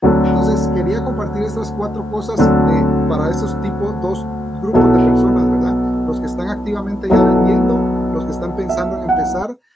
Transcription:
<<
  \new Staff \with { instrumentName = "Grand piano" } { \time 6/8 \key d \mixolydian \tempo 4. = 51 r2. | r2. | r2. | r2 e''8 fis''8 | }
  \new Staff \with { instrumentName = "Grand piano" } { \clef bass \time 6/8 \key d \mixolydian <d, d fis c' d' a'>2. | <d, d fis c' d' a'>2. | <b,, b, fis b e' a'>2. | <b,, b, fis b e' a'>2. | }
>>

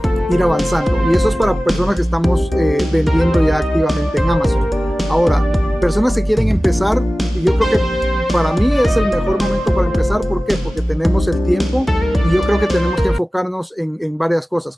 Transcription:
<<
  \new Staff \with { instrumentName = "Analog synth lead" } { \time 4/4 \key f \mixolydian \tempo 4 = 109 a'8 c''2. r8 | r4. bes'16 c''16 ees''4 d''8 c''8 | bes'8 d''2. r8 | r4. bes'16 c''4~ c''16 d''8. d''16 |
ees''8. d''16 c''2~ c''8 r8 | r4. a'16 bes'16 d''4 c''8 bes'8 | }
  \new Staff \with { instrumentName = "Synth keys" } { \time 4/4 \key f \mixolydian <a c' f'>8 <a c' f'>8 r8 <a c' f'>4. r4 | <c' ees' g'>8 <c' ees' g'>8 r8 <c' ees' g'>4. r4 | <bes d' g'>8 <bes d' g'>8 r8 <bes d' g'>4. r4 | <bes d' f'>8 <bes d' f'>8 r8 <bes d' g'>4. r4 |
<a c' f'>8 <a c' f'>8 r8 <a c' f'>4. r4 | <g c' ees'>8 <g c' d'>8 r8 <g c' ees'>4. r4 | }
  \new Staff \with { instrumentName = "Analog synth bass" } { \clef bass \time 4/4 \key f \mixolydian f,,8 f,,8 f,,8 g,,8 f,,8 f,,8 f,,8 bes,,8 | c,8 c,8 c,8 d,8 c,8 c,8 c,8 f,,8 | g,,8 g,,8 g,,8 a,,8 g,,8 g,,8 g,,8 a,,8 | bes,,8 bes,,8 bes,,8 c,8 bes,,8 bes,,8 bes,,8 g,,8 |
f,,8 f,,8 f,,8 g,,8 f,,8 f,,8 f,,8 bes,,8 | c,8 c,8 c,8 d,8 c,8 c,8 c,8 g,,8 | }
  \new DrumStaff \with { instrumentName = "Drums" } \drummode { \time 4/4 <hh bd>8 hh8 <hh sn>8 <hh bd>8 <hh bd>8 hh8 <hh sn>8 hh8 | <hh bd>8 hh8 <hh sn>8 <hh bd>8 <hh bd>8 hh8 <hh sn>8 <hh bd>8 | <hh bd>8 hh8 <hh sn>8 <hh bd>8 <hh bd>8 hh8 <hh tommh>8 <hh toml>16 tomfh16 | <hh bd>8 hh8 <hh sn>8 <hh bd>8 <hh bd>8 hh8 <hh sn>8 <hh bd>8 |
<hh bd>8 hh8 <hh sn>8 <hh bd>8 <hh bd>8 hh8 <hh sn>8 hh8 | <hh bd>8 hh8 <hh sn>8 <hh bd>8 <hh bd>8 hh8 <hh sn>8 <hh bd>8 | }
>>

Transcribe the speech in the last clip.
ir avanzando. Y eso es para personas que estamos eh, vendiendo ya activamente en Amazon. Ahora, personas que quieren empezar, yo creo que para mí es el mejor momento para empezar. ¿Por qué? Porque tenemos el tiempo y yo creo que tenemos que enfocarnos en, varias cosas.